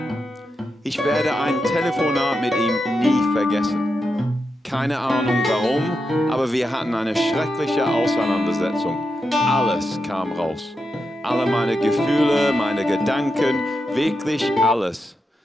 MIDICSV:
0, 0, Header, 1, 2, 480
1, 0, Start_track
1, 0, Tempo, 517241
1, 80, Time_signature, 4, 2, 24, 8
1, 13674, End_track
2, 0, Start_track
2, 0, Title_t, "Steel-string acoustic guitar"
2, 0, Program_c, 0, 25
2, 0, Note_on_c, 0, 59, 91
2, 88, Note_on_c, 0, 45, 82
2, 404, Note_off_c, 0, 59, 0
2, 529, Note_off_c, 0, 45, 0
2, 545, Note_on_c, 0, 45, 75
2, 880, Note_on_c, 0, 61, 46
2, 911, Note_on_c, 0, 73, 108
2, 996, Note_off_c, 0, 45, 0
2, 1030, Note_on_c, 0, 45, 78
2, 1063, Note_off_c, 0, 73, 0
2, 1063, Note_on_c, 0, 71, 97
2, 1209, Note_off_c, 0, 71, 0
2, 1220, Note_on_c, 0, 66, 93
2, 1334, Note_off_c, 0, 61, 0
2, 1345, Note_on_c, 0, 61, 56
2, 1367, Note_off_c, 0, 66, 0
2, 1374, Note_on_c, 0, 73, 95
2, 1478, Note_off_c, 0, 45, 0
2, 1512, Note_on_c, 0, 45, 80
2, 1522, Note_off_c, 0, 73, 0
2, 1526, Note_on_c, 0, 71, 102
2, 1679, Note_off_c, 0, 71, 0
2, 1682, Note_on_c, 0, 66, 101
2, 1810, Note_off_c, 0, 61, 0
2, 1821, Note_on_c, 0, 61, 53
2, 1837, Note_off_c, 0, 66, 0
2, 1844, Note_on_c, 0, 73, 113
2, 1958, Note_off_c, 0, 45, 0
2, 1969, Note_off_c, 0, 61, 0
2, 1974, Note_on_c, 0, 40, 75
2, 1995, Note_off_c, 0, 73, 0
2, 1995, Note_on_c, 0, 71, 111
2, 2153, Note_off_c, 0, 71, 0
2, 2154, Note_on_c, 0, 66, 101
2, 2312, Note_off_c, 0, 66, 0
2, 2334, Note_on_c, 0, 73, 115
2, 2428, Note_off_c, 0, 40, 0
2, 2458, Note_on_c, 0, 40, 76
2, 2489, Note_off_c, 0, 73, 0
2, 2489, Note_on_c, 0, 71, 91
2, 2639, Note_off_c, 0, 71, 0
2, 2647, Note_on_c, 0, 66, 93
2, 2790, Note_on_c, 0, 56, 53
2, 2798, Note_off_c, 0, 66, 0
2, 2821, Note_on_c, 0, 62, 112
2, 2909, Note_off_c, 0, 40, 0
2, 2932, Note_on_c, 0, 40, 75
2, 3235, Note_off_c, 0, 56, 0
2, 3246, Note_on_c, 0, 56, 52
2, 3386, Note_off_c, 0, 40, 0
2, 3410, Note_off_c, 0, 56, 0
2, 3410, Note_on_c, 0, 40, 73
2, 3422, Note_on_c, 0, 56, 54
2, 3716, Note_off_c, 0, 56, 0
2, 3727, Note_on_c, 0, 56, 52
2, 3864, Note_off_c, 0, 40, 0
2, 3880, Note_off_c, 0, 56, 0
2, 3883, Note_on_c, 0, 47, 84
2, 3922, Note_off_c, 0, 62, 0
2, 4341, Note_off_c, 0, 47, 0
2, 4388, Note_on_c, 0, 47, 79
2, 4704, Note_on_c, 0, 66, 51
2, 4729, Note_on_c, 0, 61, 111
2, 4833, Note_off_c, 0, 47, 0
2, 4864, Note_on_c, 0, 47, 76
2, 4868, Note_off_c, 0, 66, 0
2, 4877, Note_off_c, 0, 61, 0
2, 4899, Note_on_c, 0, 66, 103
2, 5052, Note_off_c, 0, 66, 0
2, 5052, Note_on_c, 0, 68, 101
2, 5172, Note_on_c, 0, 57, 50
2, 5228, Note_off_c, 0, 68, 0
2, 5228, Note_on_c, 0, 66, 98
2, 5312, Note_off_c, 0, 47, 0
2, 5347, Note_on_c, 0, 49, 72
2, 5653, Note_on_c, 0, 51, 71
2, 5660, Note_off_c, 0, 49, 0
2, 5802, Note_off_c, 0, 57, 0
2, 5822, Note_on_c, 0, 40, 81
2, 5823, Note_off_c, 0, 51, 0
2, 5847, Note_off_c, 0, 66, 0
2, 6144, Note_on_c, 0, 64, 50
2, 6272, Note_off_c, 0, 40, 0
2, 6319, Note_on_c, 0, 52, 62
2, 6634, Note_on_c, 0, 62, 46
2, 6636, Note_off_c, 0, 64, 0
2, 6639, Note_on_c, 0, 64, 89
2, 6761, Note_off_c, 0, 52, 0
2, 6794, Note_off_c, 0, 64, 0
2, 6795, Note_on_c, 0, 47, 59
2, 6805, Note_on_c, 0, 67, 86
2, 7112, Note_off_c, 0, 62, 0
2, 7116, Note_on_c, 0, 62, 48
2, 7240, Note_off_c, 0, 47, 0
2, 7278, Note_off_c, 0, 67, 0
2, 7290, Note_on_c, 0, 52, 63
2, 7297, Note_on_c, 0, 64, 90
2, 7461, Note_off_c, 0, 62, 0
2, 7465, Note_on_c, 0, 62, 79
2, 7605, Note_off_c, 0, 64, 0
2, 7606, Note_on_c, 0, 56, 52
2, 7616, Note_on_c, 0, 64, 95
2, 7729, Note_off_c, 0, 52, 0
2, 7757, Note_on_c, 0, 40, 73
2, 8084, Note_off_c, 0, 62, 0
2, 8097, Note_on_c, 0, 62, 49
2, 8125, Note_off_c, 0, 56, 0
2, 8203, Note_off_c, 0, 40, 0
2, 8243, Note_on_c, 0, 52, 59
2, 8555, Note_off_c, 0, 62, 0
2, 8559, Note_on_c, 0, 59, 48
2, 8568, Note_off_c, 0, 64, 0
2, 8643, Note_off_c, 0, 59, 0
2, 8643, Note_on_c, 0, 62, 39
2, 8687, Note_off_c, 0, 52, 0
2, 8723, Note_on_c, 0, 47, 66
2, 8733, Note_on_c, 0, 56, 44
2, 9031, Note_off_c, 0, 62, 0
2, 9042, Note_on_c, 0, 62, 48
2, 9168, Note_off_c, 0, 47, 0
2, 9198, Note_on_c, 0, 52, 60
2, 9513, Note_on_c, 0, 68, 44
2, 9646, Note_off_c, 0, 52, 0
2, 9668, Note_on_c, 0, 40, 78
2, 9695, Note_off_c, 0, 62, 0
2, 9991, Note_off_c, 0, 68, 0
2, 9995, Note_on_c, 0, 64, 49
2, 10122, Note_off_c, 0, 40, 0
2, 10148, Note_on_c, 0, 52, 65
2, 10469, Note_on_c, 0, 62, 49
2, 10485, Note_off_c, 0, 64, 0
2, 10489, Note_on_c, 0, 64, 87
2, 10497, Note_off_c, 0, 56, 0
2, 10603, Note_off_c, 0, 52, 0
2, 10625, Note_on_c, 0, 47, 66
2, 10633, Note_off_c, 0, 64, 0
2, 10636, Note_on_c, 0, 67, 100
2, 10944, Note_off_c, 0, 62, 0
2, 10955, Note_on_c, 0, 62, 56
2, 11082, Note_off_c, 0, 47, 0
2, 11107, Note_on_c, 0, 52, 63
2, 11118, Note_off_c, 0, 67, 0
2, 11122, Note_on_c, 0, 64, 86
2, 11283, Note_off_c, 0, 62, 0
2, 11299, Note_on_c, 0, 62, 93
2, 11430, Note_on_c, 0, 56, 49
2, 11444, Note_off_c, 0, 64, 0
2, 11469, Note_on_c, 0, 64, 95
2, 11563, Note_off_c, 0, 52, 0
2, 11581, Note_off_c, 0, 56, 0
2, 11602, Note_on_c, 0, 40, 77
2, 11897, Note_off_c, 0, 62, 0
2, 11908, Note_on_c, 0, 62, 50
2, 12051, Note_off_c, 0, 40, 0
2, 12067, Note_on_c, 0, 56, 66
2, 12372, Note_off_c, 0, 62, 0
2, 12383, Note_on_c, 0, 62, 45
2, 12418, Note_off_c, 0, 64, 0
2, 12422, Note_on_c, 0, 71, 92
2, 12523, Note_off_c, 0, 56, 0
2, 12550, Note_on_c, 0, 40, 61
2, 12561, Note_on_c, 0, 59, 43
2, 12868, Note_off_c, 0, 62, 0
2, 12879, Note_on_c, 0, 62, 49
2, 13004, Note_off_c, 0, 40, 0
2, 13045, Note_on_c, 0, 56, 67
2, 13351, Note_off_c, 0, 62, 0
2, 13363, Note_on_c, 0, 62, 49
2, 13370, Note_off_c, 0, 71, 0
2, 13374, Note_on_c, 0, 67, 87
2, 13491, Note_off_c, 0, 56, 0
2, 13503, Note_off_c, 0, 59, 0
2, 13507, Note_off_c, 0, 62, 0
2, 13513, Note_off_c, 0, 67, 0
2, 13514, Note_on_c, 0, 45, 69
2, 13517, Note_on_c, 0, 69, 90
2, 13674, Note_off_c, 0, 45, 0
2, 13674, Note_off_c, 0, 69, 0
2, 13674, End_track
0, 0, End_of_file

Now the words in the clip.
Ich werde ein Telefonat mit ihm nie vergessen. Keine Ahnung warum, aber wir hatten eine schreckliche Auseinandersetzung. Alles kam raus. Alle meine Gefühle, meine Gedanken, wirklich alles.